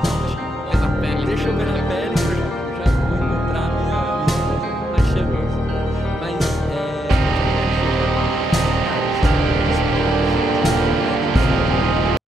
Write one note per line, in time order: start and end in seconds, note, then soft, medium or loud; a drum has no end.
0.00 0.32 D#1 medium
0.00 0.38 C3 medium
0.00 0.37 C4 medium
0.00 0.71 D4 medium
0.00 0.71 D#4 medium
0.00 0.71 C5 medium
0.00 0.71 A#5 medium
0.00 0.38 D#6 medium
0.00 snare medium
0.00 ride soft
0.04 0.74 G3 medium
0.37 0.74 C4 soft
0.37 0.73 G6 medium
0.37 ride medium
0.74 1.88 D#1 medium
0.74 2.50 G2 medium
0.74 4.94 F4 medium
0.74 2.84 A#4 medium
0.74 2.84 D5 medium
0.74 2.83 G5 medium
0.74 1.44 F6 medium
0.74 kick medium
0.74 ride soft
1.09 2.85 D3 medium
1.44 2.13 G3 medium
1.44 2.15 G6 medium
1.44 ride medium
1.79 2.50 A#3 medium
2.14 2.44 D#1 medium
2.14 2.85 G3 medium
2.14 2.85 F6 medium
2.14 snare medium
2.14 ride medium
2.51 2.86 A#3 soft
2.86 4.01 D#1 medium
2.86 4.63 F2 medium
2.86 4.96 C5 medium
2.86 4.96 D#5 medium
2.86 4.96 G#5 medium
2.86 3.21 F6 medium
2.86 kick medium
2.86 ride soft
3.22 4.98 C3 medium
3.22 3.57 D#6 medium
3.56 4.27 F3 medium
3.56 3.92 D6 medium
3.56 ride medium
3.92 4.62 G#3 medium
3.92 4.27 D#6 medium
4.27 4.56 D#1 medium
4.27 4.98 F3 medium
4.27 4.63 D#6 medium
4.27 snare medium
4.27 ride soft
4.62 4.98 G#3 medium
4.62 4.98 G6 medium
4.62 ride medium
4.98 6.13 D#1 medium
4.98 6.75 D#2 medium
4.98 7.09 D#4 medium
4.98 7.09 A#4 medium
4.98 7.09 G5 medium
4.98 5.69 F6 medium
4.98 kick medium
4.98 ride soft
5.34 7.10 A#2 medium
5.69 6.39 D#3 soft
5.69 6.39 G6 medium
5.69 ride medium
6.05 6.75 G3 medium
6.40 6.69 D#1 medium
6.40 7.11 D#3 medium
6.40 7.10 F6 medium
6.40 snare medium
6.40 ride soft
6.76 7.47 G3 medium
7.10 8.26 D#1 medium
7.10 9.20 C3 medium
7.10 8.87 C3 medium
7.10 9.21 G3 medium
7.10 9.22 C4 medium
7.10 9.22 D4 medium
7.10 9.21 C5 medium
7.10 9.21 A#5 medium
7.10 7.46 F6 medium
7.10 kick medium
7.10 ride soft
7.14 9.23 D#4 medium
7.47 7.80 G3 medium
7.47 7.81 D#6 medium
7.82 8.51 G3 medium
7.82 8.17 D6 medium
7.82 ride medium
8.17 8.86 C4 medium
8.17 8.52 D#6 medium
8.52 8.81 D#1 medium
8.52 9.23 G3 medium
8.52 8.88 D#6 medium
8.52 snare medium
8.52 ride medium
8.87 9.23 C4 soft
8.87 9.24 G6 medium
8.87 ride medium
9.21 10.38 D#1 medium
9.21 11.00 G2 medium
9.21 11.33 G2 medium
9.21 11.34 D3 medium
9.21 11.34 G3 medium
9.21 12.17 F4 medium
9.21 11.33 A#4 medium
9.21 11.33 D5 medium
9.21 11.32 G5 medium
9.21 9.94 F6 medium
9.21 kick medium
9.21 ride medium
9.25 11.34 A#3 medium
9.25 11.34 D4 medium
9.25 11.35 G4 medium
9.59 11.36 D3 medium
9.94 10.63 G3 medium
9.94 10.65 G6 medium
9.94 ride medium
10.29 10.99 A#3 medium
10.64 10.93 D#1 medium
10.64 11.35 G3 medium
10.64 11.35 F6 medium
10.64 snare medium
10.64 ride medium
11.00 11.35 A#3 medium
11.34 12.17 D#1 medium
11.34 12.17 F2 medium
11.34 12.17 C3 medium
11.34 12.17 F3 medium
11.34 12.17 G#3 medium
11.34 12.17 C4 medium
11.34 12.17 D#4 medium
11.34 12.17 C5 medium
11.34 12.17 D#5 medium
11.34 12.17 G#5 medium
11.34 11.71 F6 medium
11.34 kick medium
11.34 ride medium
11.71 12.17 C3 medium
11.71 12.06 D#6 medium
12.06 12.17 F3 medium
12.06 12.17 D6 medium
12.06 ride medium